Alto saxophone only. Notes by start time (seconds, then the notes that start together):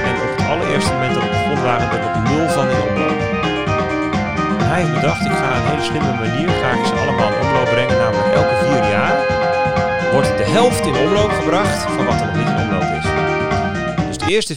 Already playing: G4
0.39 F4
0.62 G4
0.86 F4
1.09 G#4
1.56 G4
1.79 F4
2.48 C5
2.96 A#4
3.43 G#4
3.66 G4
4.13 F4
4.35 G4
4.58 F4
5.29 G4
5.53 F4
6.48 G#4
6.73 A#4
7.20 C5
7.42 D5
7.67 D5
7.90 C5
8.13 C5
9.09 C5
10.02 C5
10.45 A#4
10.95 G#4
11.18 G4
11.66 F4
11.88 G4
12.11 F4
12.36 D#4
13.05 G4